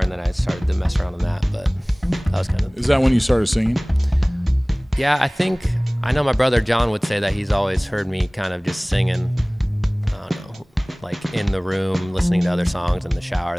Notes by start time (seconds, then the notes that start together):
0.02 C#2, kick, closed hi-hat
0.25 muted upright bass stroke, kick, closed hi-hat
0.38 C#3
0.49 muted upright bass stroke, snare, closed hi-hat
0.62 C#2
0.72 closed hi-hat
0.85 C#2
0.96 kick, snare, closed hi-hat
1.19 G#1, closed hi-hat
1.43 G#1, kick, snare, closed hi-hat
1.55 muted upright bass stroke
1.66 F#2, kick, closed hi-hat
1.89 muted upright bass stroke, kick, closed hi-hat
2.03 F#3
2.12 muted upright bass stroke, snare, closed hi-hat
2.26 F#2
2.36 snare, closed hi-hat
2.49 F#2
2.59 kick, closed hi-hat
2.83 C#2, snare, closed hi-hat
3.06 C#2, kick, snare, closed hi-hat
3.19 muted upright bass stroke
3.29 C#2, kick, closed hi-hat
3.53 muted upright bass stroke, kick, closed hi-hat
3.66 C#3
3.76 muted upright bass stroke, snare, closed hi-hat
3.89 C#2
4.00 closed hi-hat
4.12 C#2
4.23 F2, kick, closed hi-hat
4.46 C2, closed hi-hat
4.69 C2, kick, snare, closed hi-hat
4.82 muted upright bass stroke
4.92 kick, crash
5.16 closed hi-hat
5.40 snare, closed hi-hat
5.63 A#2, closed hi-hat
5.86 closed hi-hat
6.10 C3, snare, closed hi-hat
6.33 kick, closed hi-hat
6.57 kick, closed hi-hat
6.80 kick, snare, closed hi-hat
7.03 snare, closed hi-hat
7.27 C3, snare, closed hi-hat
7.50 kick, snare, closed hi-hat
7.75 C#3, closed hi-hat
7.98 closed hi-hat
8.20 kick, closed hi-hat
8.44 closed hi-hat
8.68 snare, closed hi-hat
8.91 B2, closed hi-hat
9.14 closed hi-hat
9.37 A2, snare, closed hi-hat
9.61 G#2, kick, closed hi-hat
9.84 kick, closed hi-hat
10.07 kick, snare, closed hi-hat
10.31 snare, closed hi-hat
10.54 closed hi-hat
10.77 kick, snare
10.89 snare
11.12 snare
11.24 snare
11.36 snare
11.47 kick, closed hi-hat
11.71 snare, closed hi-hat
11.94 snare, closed hi-hat
12.18 F3, closed hi-hat
12.41 closed hi-hat
12.65 C#3, snare, closed hi-hat
12.88 C3, kick, closed hi-hat
13.11 kick, closed hi-hat
13.35 kick, closed hi-hat